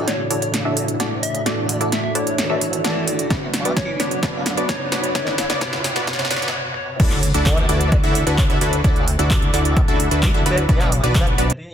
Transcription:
Already playing: analog synth pad A2 E3 D4 F#4, supersaw synth D4 E4 F#4 A4 D5, riser
0.07 soft synth lead C#5, snare, closed hi-hat
0.30 supersaw synth D4 E4 F#4 A4 D5, soft synth lead C#5, open hi-hat
0.42 soft synth lead C#5, closed hi-hat
0.54 snare, closed hi-hat
0.65 supersaw synth D4 E4 F#4 A4 E5
0.77 open hi-hat
0.88 closed hi-hat
1.00 supersaw synth D4 E4 F#4 A4 D5, snare, closed hi-hat
1.23 soft synth lead E5, open hi-hat
1.35 closed hi-hat
1.46 supersaw synth D4 E4 F#4 A4 D5, snare, closed hi-hat
1.69 open hi-hat
1.81 supersaw synth D4 E4 F#4 A4 D5, closed hi-hat
1.92 soft synth lead E5, snare, closed hi-hat
2.04 soft synth lead E5
2.15 supersaw synth D4 E4 F#4 A4 D5, soft synth lead C#5, open hi-hat
2.27 closed hi-hat
2.38 snare, closed hi-hat
2.50 supersaw synth D4 E4 F#4 A4 E5
2.61 open hi-hat
2.73 closed hi-hat
2.84 supersaw synth D4 E4 F#4 A4 D5, snare, closed hi-hat
3.08 open hi-hat
3.19 closed hi-hat
3.30 analog synth pad B2 F#3, supersaw synth B3 D4 F#4 B4 D5, kick, snare, closed hi-hat
3.54 snare, open hi-hat
3.65 supersaw synth B3 D4 F#4 B4 D5, closed hi-hat
3.77 soft synth lead C#5, kick, snare, closed hi-hat
4.00 supersaw synth B3 D4 F#4 B4 D5, soft synth lead C#5, snare, open hi-hat
4.11 soft synth lead C#5, closed hi-hat
4.23 supersaw synth B3 D4 F#4 B4 D5, kick, snare, closed hi-hat
4.46 snare, open hi-hat
4.57 supersaw synth B3 D4 F#4 B4 D5, closed hi-hat
4.69 soft synth lead C#5, kick, snare, closed hi-hat
4.92 supersaw synth B3 D4 F#4 B4 D5, soft synth lead C#5, snare, open hi-hat
5.03 soft synth lead C#5, closed hi-hat
5.15 supersaw synth B3 D4 F#4 B4 D5, analog synth pad E4, soft synth lead C#5, kick, snare, closed hi-hat
5.27 snare
5.38 soft synth lead C#5, snare, open hi-hat
5.50 supersaw synth B3 D4 F#4 B4 D5, soft synth lead C#5, snare, closed hi-hat
5.61 supersaw synth B3 D4 F#4 B4 D5, soft synth lead C#5, kick, snare, closed hi-hat
5.73 snare
5.84 soft synth lead C#5, snare, open hi-hat
5.96 supersaw synth B3 D4 F#4 B4 D5, soft synth lead C#5, snare, open hi-hat
6.07 supersaw synth B3 D4 F#4 B4 D5, soft synth lead C#5, kick, snare, closed hi-hat
6.13 snare
6.19 snare, closed hi-hat
6.25 snare
6.30 supersaw synth B3 D4 F#4 B4 D5, soft synth lead C#5, snare, open hi-hat
6.36 snare
6.42 snare, closed hi-hat
6.48 snare
6.54 soft synth lead C#5
6.77 soft synth lead C#5
7.00 analog synth bass D2, supersaw synth D4 E4 F#4 A4 D5, kick, closed hi-hat, crash, impact
7.11 clap, closed hi-hat
7.23 open hi-hat
7.34 analog synth bass D2, supersaw synth D4 E4 F#4 A4 D5, closed hi-hat
7.46 kick, clap, closed hi-hat
7.57 closed hi-hat
7.69 analog synth bass D2, supersaw synth D4 E4 F#4 A4 D5, open hi-hat
7.81 closed hi-hat
7.92 kick, closed hi-hat
8.04 analog synth bass D2, supersaw synth D4 E4 F#4 A4 E5, closed hi-hat
8.15 open hi-hat
8.27 analog synth bass D2, supersaw synth D4 E4 F#4 A4 B4, closed hi-hat
8.38 kick, clap, closed hi-hat
8.50 analog synth bass D2, supersaw synth D4 E4 F#4 A4 E5, closed hi-hat
8.61 analog synth bass D2, supersaw synth D4 E4 F#4 A4 B4, open hi-hat
8.73 closed hi-hat
8.84 supersaw synth D4 E4 F#4 A4 D5, kick, closed hi-hat
8.96 closed hi-hat
9.08 open hi-hat
9.19 analog synth bass D2, supersaw synth D4 E4 F#4 A4 D5, closed hi-hat
9.30 kick, clap, closed hi-hat
9.42 closed hi-hat
9.54 analog synth bass D2, supersaw synth D4 E4 F#4 A4 D5, clap, open hi-hat
9.65 closed hi-hat
9.77 kick, closed hi-hat
9.88 analog synth bass D2, supersaw synth D4 E4 F#4 A4 E5, closed hi-hat
10.00 open hi-hat
10.11 analog synth bass D2, supersaw synth D4 E4 F#4 A4 B4, closed hi-hat
10.23 kick, clap, closed hi-hat
10.34 analog synth bass D2, supersaw synth D4 E4 F#4 A4 E5, closed hi-hat
10.46 analog synth bass D2, supersaw synth D4 E4 F#4 A4 B4, open hi-hat
10.58 closed hi-hat
10.69 analog synth bass B1, supersaw synth B3 D4 F#4 B4 D5, kick, closed hi-hat
10.81 clap, closed hi-hat
10.92 open hi-hat
11.04 analog synth bass B1, supersaw synth B3 D4 F#4 B4 D5, closed hi-hat
11.15 kick, clap, closed hi-hat
11.27 closed hi-hat
11.38 analog synth bass B1, supersaw synth B3 D4 F#4 B4 D5, open hi-hat

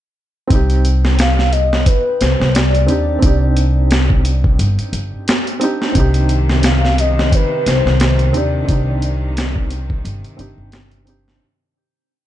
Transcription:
0.47 upright bass C2, felt piano C4, kick, closed hi-hat
0.52 felt piano D#4 G4
0.70 closed hi-hat
0.85 closed hi-hat
1.05 snare
1.19 soft synth lead F5, snare, closed hi-hat
1.39 snare
1.52 soft synth lead D#5, closed hi-hat
1.73 snare
1.86 soft synth lead B4, kick, closed hi-hat
2.20 upright bass C2, soft synth lead C5, snare, closed hi-hat
2.40 upright bass C2, snare
2.55 soft synth lead D5, snare, closed hi-hat
2.75 closed hi-hat
2.87 upright bass D#2, felt piano C4 D4 D#4 G4, soft synth lead D5, closed hi-hat
3.19 felt piano C4 D4, kick, closed hi-hat
3.23 upright bass C2, felt piano D#4 G4
3.57 closed hi-hat
3.91 snare, closed hi-hat
4.10 kick
4.25 closed hi-hat
4.44 kick
4.59 upright bass G1, closed hi-hat
4.79 closed hi-hat
4.93 upright bass G1, closed hi-hat
5.28 snare, closed hi-hat
5.47 closed hi-hat
5.60 felt piano C4 D4 D#4, closed hi-hat
5.64 felt piano G4
5.82 snare
5.92 upright bass C2, felt piano C4, kick, closed hi-hat
5.96 string section C3 D#3, felt piano D#4 G4
6.14 closed hi-hat
6.29 closed hi-hat
6.49 snare
6.63 soft synth lead F5, snare, closed hi-hat
6.85 snare
6.98 soft synth lead D#5, closed hi-hat
7.19 snare
7.32 soft synth lead B4, kick, closed hi-hat
7.66 upright bass C2, soft synth lead C5, snare, closed hi-hat
7.86 upright bass C2, snare
8.00 soft synth lead C5, snare, closed hi-hat
8.19 closed hi-hat
8.33 upright bass D#2, felt piano C4 D4 D#4 G4, closed hi-hat
8.37 soft synth lead D5
8.65 upright bass C2, felt piano C4 D4, kick, closed hi-hat
8.70 felt piano D#4 G4
9.02 closed hi-hat
9.37 snare, closed hi-hat
9.56 kick
9.71 closed hi-hat
9.90 kick
10.05 upright bass G1, closed hi-hat
10.24 closed hi-hat
10.37 upright bass G1, felt piano C4 D4 D#4 G4, closed hi-hat
10.58 upright bass G1
10.72 snare, closed hi-hat
10.91 closed hi-hat
11.05 felt piano C4 D4 D#4 G4, closed hi-hat
11.28 snare

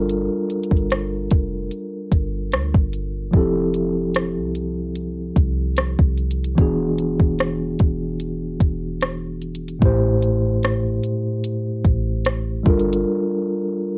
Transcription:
Already playing: 808-style bass G1, tine electric piano G3 D4 F4 A4 A#4
0.09 closed hi-hat
0.50 closed hi-hat
0.63 closed hi-hat
0.71 808-style bass G1, kick
0.77 closed hi-hat
0.90 cross-stick, closed hi-hat
1.31 808-style bass F1, kick, closed hi-hat
1.71 closed hi-hat
2.12 808-style bass G1, kick, closed hi-hat
2.52 808-style bass D2, cross-stick, closed hi-hat
2.74 808-style bass G1, kick
2.93 closed hi-hat
3.31 808-style bass F1, tine electric piano F3 C4 E4, kick, closed hi-hat
3.36 tine electric piano G4 A4
3.74 closed hi-hat
4.15 cross-stick, closed hi-hat
4.37 808-style bass C2
4.55 closed hi-hat
4.95 closed hi-hat
5.36 808-style bass C2, kick, closed hi-hat
5.77 cross-stick, closed hi-hat
5.99 808-style bass C2, kick
6.17 closed hi-hat
6.31 closed hi-hat
6.44 closed hi-hat
6.55 808-style bass E1, tine electric piano E3 B3 D4, kick, closed hi-hat
6.60 tine electric piano F#4 G#4
6.98 closed hi-hat
7.20 808-style bass E1, kick
7.39 cross-stick, closed hi-hat
7.79 808-style bass E1, kick, closed hi-hat
8.20 closed hi-hat
8.60 808-style bass E1, kick, closed hi-hat
9.01 cross-stick, closed hi-hat
9.42 closed hi-hat
9.55 closed hi-hat
9.68 closed hi-hat
9.79 808-style bass A1, tine electric piano A2 A3 E4, kick, closed hi-hat
9.84 tine electric piano G4 C5
10.23 closed hi-hat
10.63 cross-stick, closed hi-hat
11.03 closed hi-hat
11.44 closed hi-hat
11.85 808-style bass A1, kick, closed hi-hat
12.25 cross-stick, closed hi-hat
12.63 808-style bass G1, tine electric piano G3 D4 F4, kick, closed hi-hat
12.68 tine electric piano A4 A#4
12.79 closed hi-hat
12.93 closed hi-hat

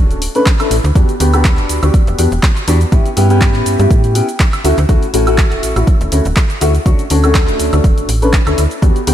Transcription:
Already playing: fm bass D1, grand piano A3 C#4 D4 F#4
0.11 closed hi-hat, shaker
0.22 open hi-hat, shaker
0.35 grand piano A3 C#4 D4 B4, closed hi-hat, shaker
0.46 kick, clap, closed hi-hat, shaker
0.60 grand piano A3 C#4 D4 E4, closed hi-hat, high woodblock, shaker
0.71 fm bass A1, open hi-hat, shaker
0.84 fm bass D2, closed hi-hat, shaker
0.95 fm bass E2, grand piano B3 D4 F#4 G4, kick, closed hi-hat, shaker
1.09 closed hi-hat, shaker
1.20 fm bass D2, grand piano B3 D4 F#4 G4, open hi-hat, shaker
1.33 grand piano B3 D4 F#4 G4, closed hi-hat, high woodblock, shaker
1.45 kick, clap, closed hi-hat, shaker
1.58 fm bass E1, closed hi-hat
1.69 fm bass D2, open hi-hat, shaker
1.82 fm bass D2, grand piano B3 D4 F#4 G4, closed hi-hat, high woodblock, shaker
1.94 kick, closed hi-hat, shaker
2.07 fm bass E1, closed hi-hat, shaker
2.18 fm bass E2, grand piano B3 D4 F#4 G4, open hi-hat, shaker
2.32 fm bass E1, closed hi-hat, shaker
2.43 kick, clap, closed hi-hat, shaker
2.57 closed hi-hat, shaker
2.67 fm bass E2, grand piano B3 D4 F#4 G4, open hi-hat, shaker
2.81 closed hi-hat, shaker
2.92 fm bass A1, grand piano B3 C#4 E4 G4, kick, closed hi-hat, shaker
3.06 closed hi-hat, shaker
3.16 fm bass G2, grand piano B3 C#4 E4 G4, open hi-hat, shaker
3.30 grand piano B3 C#4 E4 G4, closed hi-hat, shaker
3.41 kick, clap, closed hi-hat, shaker
3.55 fm bass A2, closed hi-hat
3.66 fm bass G2, open hi-hat, shaker
3.79 fm bass G2, grand piano B3 C#4 E4 G4, closed hi-hat, shaker
3.91 fm bass A2, kick, closed hi-hat, shaker
4.04 closed hi-hat, shaker
4.15 grand piano B3 C#4 E4 G4, open hi-hat, shaker
4.29 closed hi-hat, shaker
4.40 kick, clap, closed hi-hat, shaker
4.53 closed hi-hat, high woodblock, shaker
4.64 fm bass D2, grand piano A3 C#4 E4 F#4, open hi-hat, shaker
4.78 fm bass D2, closed hi-hat, shaker
4.89 fm bass D2, grand piano A3 C#4 E4 F#4, kick, closed hi-hat, shaker
5.02 closed hi-hat, shaker
5.13 fm bass A1, grand piano A3 C#4 E4 F#4, open hi-hat, shaker
5.27 grand piano A3 C#4 E4 F#4, closed hi-hat, high woodblock, shaker
5.38 kick, clap, closed hi-hat, shaker
5.52 fm bass D1, closed hi-hat
5.63 fm bass A1, open hi-hat, shaker
5.76 fm bass A1, grand piano A3 C#4 E4 F#4, closed hi-hat, high woodblock, shaker
5.87 kick, closed hi-hat, shaker
6.01 fm bass D1, closed hi-hat, shaker
6.12 fm bass D2, grand piano A3 C#4 E4 F#4, open hi-hat, shaker
6.25 fm bass D1, closed hi-hat, shaker
6.36 kick, clap, closed hi-hat, shaker
6.50 closed hi-hat, shaker
6.61 fm bass D2, grand piano A3 C#4 E4 F#4, open hi-hat, shaker
6.75 closed hi-hat, shaker
6.86 fm bass D2, grand piano A3 C#4 D4 F#4, kick, closed hi-hat, shaker
6.99 closed hi-hat, shaker
7.10 fm bass D2, grand piano A3 C#4 D4 F#4, open hi-hat, shaker
7.24 grand piano A3 C#4 D4 F#4, closed hi-hat, high woodblock, shaker
7.35 kick, clap, closed hi-hat, shaker
7.48 fm bass D1, closed hi-hat, shaker
7.60 fm bass D2, open hi-hat, shaker
7.73 fm bass D2, grand piano A3 C#4 D4 F#4, closed hi-hat, high woodblock, shaker
7.84 fm bass D1, kick, closed hi-hat, shaker
7.98 fm bass A1, closed hi-hat, shaker
8.09 fm bass A1, open hi-hat, shaker
8.22 grand piano A3 C#4 D4 B4, closed hi-hat, shaker
8.33 kick, clap, closed hi-hat, shaker
8.46 fm bass D2, grand piano A3 C#4 D4 E4, closed hi-hat, high woodblock, shaker
8.58 fm bass D2, open hi-hat, shaker
8.71 closed hi-hat, shaker
8.82 fm bass E2, grand piano B3 D4 F#4 G4, kick, closed hi-hat, shaker
8.96 closed hi-hat, shaker
9.07 fm bass D2, grand piano B3 D4 F#4 G4, open hi-hat, shaker

